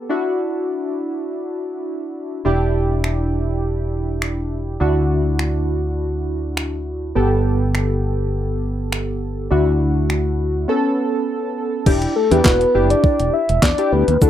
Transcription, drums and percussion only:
3.04 finger snap
4.22 finger snap
5.39 finger snap
6.57 finger snap
7.75 finger snap
8.92 finger snap
10.10 finger snap
11.86 kick, crash
12.02 closed hi-hat
12.31 closed hi-hat
12.44 kick, snare, clap
12.61 closed hi-hat
12.90 closed hi-hat
13.04 kick
13.20 closed hi-hat
13.49 closed hi-hat
13.62 kick, snare, clap
13.78 closed hi-hat
14.08 closed hi-hat
14.22 kick, shaker

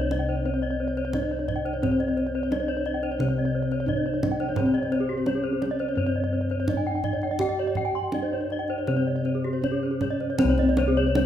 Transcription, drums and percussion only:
0.11 kendang slap, kendang high
0.97 kendang slap
1.13 kendang high, kendang low
1.48 kendang slap, kendang low
1.66 kendang slap
1.83 kendang low
2.00 kendang slap
2.17 kendang slap
2.52 kendang high
2.86 kendang slap
3.03 kendang slap
3.20 kendang high
3.71 kendang slap
3.88 kendang low
4.23 kendang slap, kendang high, kendang low
4.40 kendang slap
4.56 kendang high, kendang low
4.75 kendang slap
4.92 kendang slap
5.26 kendang high
5.62 kendang slap, kendang high
5.79 kendang slap
6.50 kendang slap
6.68 kendang high, kendang low
7.04 kendang slap, kendang low
7.22 kendang slap
7.39 kendang low
7.75 kendang slap, kendang low
8.12 kendang slap, kendang high
8.50 kendang slap
8.68 kendang slap
8.87 kendang high
9.25 kendang slap
9.44 kendang slap
9.64 kendang slap, kendang low
10.01 kendang slap, kendang high, kendang low
10.20 kendang slap
10.38 kendang high, kendang low
10.58 kendang slap
10.77 kendang high
11.15 kendang slap, kendang high

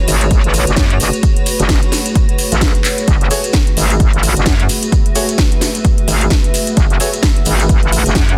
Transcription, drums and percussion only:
0.08 open hi-hat, maracas
0.21 closed hi-hat, maracas
0.31 kick, closed hi-hat, maracas
0.44 closed hi-hat
0.54 open hi-hat, maracas
0.67 closed hi-hat, maracas
0.76 kick, snare, closed hi-hat, maracas
0.90 closed hi-hat
1.00 open hi-hat, maracas
1.13 closed hi-hat, maracas
1.23 kick, closed hi-hat, maracas
1.37 closed hi-hat
1.46 open hi-hat, maracas
1.59 closed hi-hat, maracas
1.69 kick, snare, closed hi-hat, maracas
1.83 closed hi-hat
1.92 snare, open hi-hat, maracas
2.06 closed hi-hat, maracas
2.15 kick, closed hi-hat, maracas
2.29 closed hi-hat
2.38 open hi-hat, maracas
2.52 closed hi-hat, maracas
2.61 kick, snare, closed hi-hat, maracas
2.75 closed hi-hat
2.85 clap, open hi-hat, maracas
2.98 closed hi-hat, maracas
3.08 kick, closed hi-hat, maracas
3.21 closed hi-hat
3.31 open hi-hat, maracas
3.44 closed hi-hat, maracas
3.53 kick, snare, closed hi-hat, maracas
3.67 closed hi-hat
3.77 open hi-hat, maracas
3.90 closed hi-hat, maracas
4.00 kick, closed hi-hat, maracas
4.13 closed hi-hat
4.23 open hi-hat, maracas
4.37 closed hi-hat, maracas
4.46 kick, snare, closed hi-hat, maracas
4.60 closed hi-hat
4.69 open hi-hat, maracas
4.83 closed hi-hat, maracas
4.92 kick, closed hi-hat, maracas
5.06 closed hi-hat
5.15 open hi-hat, maracas
5.28 closed hi-hat, maracas
5.38 kick, snare, closed hi-hat, maracas
5.52 closed hi-hat
5.61 snare, open hi-hat, maracas
5.75 closed hi-hat, maracas
5.85 kick, closed hi-hat, maracas
5.98 closed hi-hat
6.08 open hi-hat, maracas
6.21 closed hi-hat, maracas
6.30 kick, snare, closed hi-hat, maracas
6.44 closed hi-hat
6.54 open hi-hat, maracas
6.67 closed hi-hat, maracas
6.77 kick, closed hi-hat, maracas
6.90 closed hi-hat
7.00 open hi-hat, maracas
7.13 closed hi-hat, maracas
7.23 kick, snare, closed hi-hat, maracas
7.37 closed hi-hat
7.46 open hi-hat, maracas
7.60 closed hi-hat, maracas
7.69 kick, closed hi-hat, maracas
7.83 closed hi-hat
7.92 open hi-hat, maracas
8.06 closed hi-hat, maracas
8.15 kick, snare, closed hi-hat
8.29 closed hi-hat

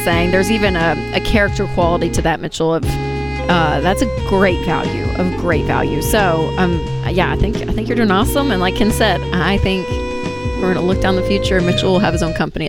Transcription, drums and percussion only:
0.00 ride, maracas
0.13 kick, ride, maracas
0.34 maracas
0.47 ride, high conga, maracas
0.66 kick, maracas
0.80 snare, hi-hat pedal, ride, high conga, maracas
1.02 maracas
1.14 ride, low conga, maracas
1.34 kick, ride, maracas
1.48 kick, ride, maracas
1.69 maracas
1.82 kick, snare, ride, maracas
2.01 snare, ride, high conga, maracas
2.15 kick, snare
2.83 kick, crash, ride, maracas
3.03 maracas
3.16 high conga, maracas
3.36 ride, maracas
3.50 snare, hi-hat pedal, ride, maracas
3.71 maracas
3.84 snare, low conga, maracas
4.04 ride, maracas
4.17 kick, ride, maracas
4.38 maracas
4.51 kick, maracas
4.70 ride, high conga, maracas
4.83 snare, hi-hat pedal, ride, maracas
5.05 kick, high conga, maracas
5.20 low conga, maracas
5.38 ride, high conga, maracas
5.52 kick, ride, maracas
5.72 maracas
5.86 high conga, maracas
6.05 kick, ride, maracas
6.19 snare, hi-hat pedal, ride, maracas
6.40 maracas
6.53 low conga, maracas
6.73 kick, ride, maracas
6.87 ride, maracas
7.06 kick, maracas
7.21 maracas
7.40 kick, ride, high conga, maracas
7.53 snare, hi-hat pedal, ride, maracas
7.75 high conga, maracas
7.90 low conga, maracas
8.08 ride, high conga, maracas
8.22 kick, ride, maracas
8.42 maracas
8.56 high conga, maracas
8.75 ride, maracas
8.89 snare, hi-hat pedal, ride, maracas
9.11 maracas
9.24 snare, low conga, maracas
9.44 ride, maracas
9.57 kick, ride, maracas
9.78 maracas
9.91 kick, maracas
10.11 ride, high conga, maracas
10.24 snare, hi-hat pedal, ride, maracas
10.45 kick, high conga, maracas
10.60 low conga, maracas
10.78 ride, high conga, maracas
10.92 kick, ride, maracas
11.13 maracas
11.26 high conga, low conga, maracas
11.45 kick, ride, maracas
11.59 snare, hi-hat pedal, ride, maracas
11.80 maracas
11.94 low conga, maracas
12.13 kick, ride, maracas
12.26 ride, maracas

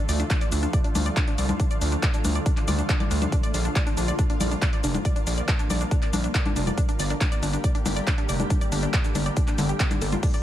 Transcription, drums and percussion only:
0.09 open hi-hat, shaker
0.20 closed hi-hat, shaker
0.30 kick, clap, closed hi-hat, shaker
0.41 closed hi-hat, shaker
0.52 open hi-hat, shaker
0.63 closed hi-hat, shaker
0.73 kick, closed hi-hat, shaker
0.84 closed hi-hat
0.95 open hi-hat, high conga, shaker
1.06 closed hi-hat, shaker
1.16 kick, clap, closed hi-hat, shaker
1.28 closed hi-hat
1.38 open hi-hat, shaker
1.49 closed hi-hat, high conga, shaker
1.60 kick, closed hi-hat, shaker
1.71 closed hi-hat, shaker
1.81 open hi-hat, shaker
1.92 closed hi-hat, shaker
2.03 kick, clap, closed hi-hat, shaker
2.14 closed hi-hat, shaker
2.25 open hi-hat, high conga, shaker
2.35 closed hi-hat, shaker
2.46 kick, closed hi-hat, shaker
2.57 clap, closed hi-hat
2.68 open hi-hat, high conga, shaker
2.79 closed hi-hat, shaker
2.89 kick, clap, closed hi-hat, shaker
3.00 closed hi-hat, high conga
3.11 open hi-hat, shaker
3.22 closed hi-hat, high conga, shaker
3.32 kick, closed hi-hat, shaker
3.43 closed hi-hat, shaker
3.54 open hi-hat, shaker
3.65 closed hi-hat, shaker
3.76 kick, clap, closed hi-hat, shaker
3.87 closed hi-hat, shaker
3.97 open hi-hat, shaker
4.08 closed hi-hat, shaker
4.19 kick, closed hi-hat, shaker
4.30 closed hi-hat
4.41 open hi-hat, high conga, shaker
4.51 closed hi-hat, shaker
4.62 kick, clap, closed hi-hat, shaker
4.73 closed hi-hat
4.84 open hi-hat, shaker
4.94 closed hi-hat, high conga, shaker
5.05 kick, closed hi-hat, shaker
5.16 closed hi-hat, shaker
5.27 open hi-hat, shaker
5.38 closed hi-hat, shaker
5.48 kick, clap, closed hi-hat, shaker
5.59 closed hi-hat, shaker
5.70 open hi-hat, high conga, shaker
5.81 closed hi-hat, shaker
5.91 kick, closed hi-hat, shaker
6.02 clap, closed hi-hat
6.13 open hi-hat, high conga, shaker
6.24 closed hi-hat, shaker
6.34 kick, clap, closed hi-hat, shaker
6.46 closed hi-hat, high conga
6.56 open hi-hat, shaker
6.67 closed hi-hat, high conga, shaker
6.78 kick, closed hi-hat, shaker
6.89 closed hi-hat, shaker
6.99 open hi-hat, shaker
7.10 closed hi-hat, shaker
7.21 kick, clap, closed hi-hat, shaker
7.32 closed hi-hat, shaker
7.43 open hi-hat, shaker
7.53 closed hi-hat, shaker
7.64 kick, closed hi-hat, shaker
7.75 closed hi-hat
7.86 open hi-hat, high conga, shaker
7.97 closed hi-hat, shaker
8.07 kick, clap, closed hi-hat, shaker
8.18 closed hi-hat
8.29 open hi-hat, shaker
8.40 closed hi-hat, high conga, shaker
8.50 kick, closed hi-hat, shaker
8.61 closed hi-hat, shaker
8.72 open hi-hat, shaker
8.83 closed hi-hat, shaker
8.93 kick, clap, closed hi-hat, shaker
9.04 closed hi-hat, shaker
9.15 open hi-hat, high conga, shaker
9.26 closed hi-hat, shaker
9.37 kick, closed hi-hat, shaker
9.48 clap, closed hi-hat, shaker
9.58 open hi-hat, high conga, shaker
9.69 closed hi-hat, shaker
9.80 kick, clap, closed hi-hat, shaker
9.91 closed hi-hat, high conga, shaker
10.01 open hi-hat, shaker
10.12 closed hi-hat, high conga, shaker
10.23 kick, closed hi-hat, crash, ride, shaker
10.34 closed hi-hat, shaker

